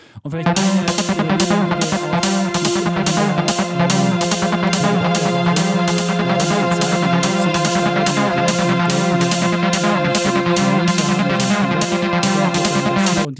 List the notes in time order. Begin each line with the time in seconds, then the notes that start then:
0.36 F3 F4
0.46 F3 C5
0.56 G3, open hi-hat
0.77 F3
0.88 F3 F5, open hi-hat
0.98 G#3, open hi-hat
1.09 G3
1.19 G#3
1.29 G3
1.40 G3, open hi-hat
1.50 G#3
1.61 F3
1.71 F3
1.81 G#3, open hi-hat
1.92 G3
2.13 F3
2.23 G3, open hi-hat
2.44 F3
2.54 F3, open hi-hat
2.65 G#3, open hi-hat
2.75 G3
2.86 G#3
2.96 G3
3.06 G3, open hi-hat
3.17 G#3
3.27 F3
3.38 F3
3.48 G#3, open hi-hat
3.58 G3
3.69 G#4
3.79 F3
3.90 G3, open hi-hat
4.11 F3
4.21 F3, open hi-hat
4.31 G#3, open hi-hat
4.42 G3
4.52 G#3
4.63 G3
4.73 G3, open hi-hat
4.83 G#3
4.94 F3
5.04 F3
5.15 G#3, open hi-hat
5.25 G3
5.46 F3
5.56 G3, open hi-hat
5.77 F3
5.88 F3, open hi-hat
5.98 G#3, open hi-hat
6.08 G3
6.19 G#3
6.29 G3
6.40 G3, open hi-hat
6.50 G#3
6.61 F3
6.71 F3
6.81 G#3, open hi-hat
6.92 G3
7.02 G3 F4
7.13 F3
7.23 G3, open hi-hat
7.44 F3
7.54 F3, open hi-hat
7.65 G#3, open hi-hat
7.75 G3
7.86 G#3
7.96 G3
8.06 G3, open hi-hat
8.17 G#3
8.27 F3
8.38 F3
8.48 G#3, open hi-hat
8.58 G3
8.69 G3
8.79 F3
8.90 G3, open hi-hat
9.11 F3
9.21 F3, open hi-hat
9.31 G#3, open hi-hat
9.42 G3
9.52 G#3
9.63 G3
9.73 G3, open hi-hat
9.84 G#3
9.94 F3
10.04 F3
10.15 G#3, open hi-hat
10.25 G3
10.36 G3
10.46 F3
10.56 G3, open hi-hat
10.77 F3
10.88 F3, open hi-hat
10.98 G#3, open hi-hat
11.08 G3
11.19 G#3
11.29 G3
11.40 G3, open hi-hat
11.50 G#3
11.61 F3
11.71 F3
11.81 G#3, open hi-hat
11.92 G3
12.02 G3
12.13 F3
12.23 G3, open hi-hat
12.44 F3
12.54 F3, open hi-hat
12.65 G#3, open hi-hat
12.75 G3
12.86 G#3
12.96 G3
13.06 F3, open hi-hat
13.17 G3